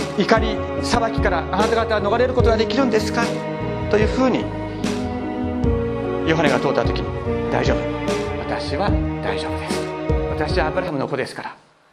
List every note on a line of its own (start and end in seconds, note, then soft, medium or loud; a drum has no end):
0.00 0.37 D#2 loud
0.00 2.36 C#3 medium
0.00 2.36 D#3 medium
0.00 2.66 D#3 medium
0.00 0.36 A#3 medium
0.00 0.76 C#4 medium
0.00 2.36 C#4 medium
0.00 0.37 F#4 medium
0.00 2.37 C#5 medium
0.00 2.36 F#5 medium
0.00 2.36 D#6 medium
0.37 1.14 F2 medium
0.37 0.77 A#3 medium
0.37 1.17 C#4 medium
0.37 1.60 F#4 medium
0.37 1.17 F#4 medium
0.37 kick medium
0.58 floor tom medium
0.78 1.58 A#3 medium
0.78 2.36 C#4 medium
0.78 floor tom medium
1.18 1.95 D#2 loud
1.18 1.59 C#4 medium
1.18 1.98 F#4 medium
1.18 kick medium
1.59 2.48 A#3 medium
1.59 2.48 C#4 medium
1.59 3.62 F#4 medium
1.59 2.37 A#4 medium
1.59 snare loud
1.80 floor tom medium
1.99 2.40 F#1 medium
1.99 2.39 F#4 medium
2.20 floor tom medium
2.39 3.57 G#1 loud
2.39 5.64 G#2 medium
2.39 4.79 D#3 medium
2.39 4.81 G#3 medium
2.39 4.79 D#4 medium
2.39 5.61 G#4 medium
2.39 7.22 F#5 medium
2.39 5.61 B5 medium
2.39 kick loud
2.39 floor tom loud
2.80 3.60 B3 medium
2.80 3.59 D#4 medium
3.00 floor tom medium
3.20 3.99 B4 medium
3.20 snare loud
3.60 4.38 A#1 medium
3.60 4.82 B3 medium
3.60 4.41 D#4 medium
3.60 4.42 D#4 medium
3.60 4.83 G#4 medium
3.82 floor tom medium
4.00 5.72 F#3 medium
4.00 5.59 B4 medium
4.00 kick loud
4.00 floor tom medium
4.41 5.59 G#1 loud
4.41 5.21 D#4 medium
4.41 4.83 D#4 medium
4.82 5.62 B2 medium
4.82 5.61 G#3 medium
4.82 5.72 B3 medium
4.82 5.62 B3 loud
4.82 5.72 D#4 medium
4.82 5.72 G#4 medium
4.82 snare loud
5.03 floor tom medium
5.22 5.62 D#4 medium
5.43 floor tom medium
5.63 6.81 A#1 loud
5.63 7.24 A#2 medium
5.63 7.23 C#3 medium
5.63 6.43 A#3 medium
5.63 7.23 C#4 loud
5.63 8.85 A#4 loud
5.63 7.24 D#6 loud
5.63 kick loud
5.63 floor tom loud
6.04 6.84 A#3 medium
6.04 6.83 F#4 medium
6.25 floor tom medium
6.44 7.23 A#3 medium
6.44 snare loud
6.84 7.23 B1 medium
6.84 8.06 A#3 medium
6.84 7.34 D#4 medium
6.84 7.24 F#4 medium
6.84 7.34 F#4 medium
6.84 kick medium
7.06 floor tom medium
7.25 7.64 A#1 loud
7.25 8.96 A#2 medium
7.25 8.85 D3 medium
7.25 8.84 A#3 medium
7.25 8.85 D4 loud
7.25 8.87 G#5 medium
7.25 8.86 D6 medium
7.25 floor tom medium
7.65 8.46 A#1 loud
7.65 8.05 D4 medium
7.65 8.45 D5 medium
7.65 kick medium
8.06 8.96 G#3 medium
8.06 8.96 D4 medium
8.06 8.96 F4 medium
8.06 8.85 G#4 medium
8.06 snare loud
8.27 floor tom medium
8.46 8.85 D2 medium
8.46 8.86 D5 medium
8.68 floor tom medium
8.88 10.05 D#2 loud
8.88 10.88 D#3 medium
8.88 10.47 D#3 medium
8.88 10.47 D#4 medium
8.88 10.88 C#5 medium
8.88 10.88 F#5 medium
8.88 10.88 D#6 loud
8.88 kick loud
8.88 floor tom loud
9.28 10.09 A#3 medium
9.28 10.07 A#4 medium
9.49 floor tom medium
9.68 10.47 F#4 medium
9.68 snare loud
10.09 10.87 C#2 medium
10.09 10.49 A#3 medium
10.09 10.88 C#4 medium
10.09 10.88 F#4 medium
10.09 10.87 A#4 medium
10.09 kick medium
10.30 floor tom medium
10.48 10.88 C#3 medium
10.48 10.88 A#3 medium
10.48 10.88 C#4 loud
10.48 10.88 F#4 medium
10.48 kick medium
10.48 floor tom medium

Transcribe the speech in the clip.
怒り裁きからあなた方は逃れることができるんですか？というふうにヨハネが通った時に大丈夫。私は大丈夫です。私はアブラハムの子ですから。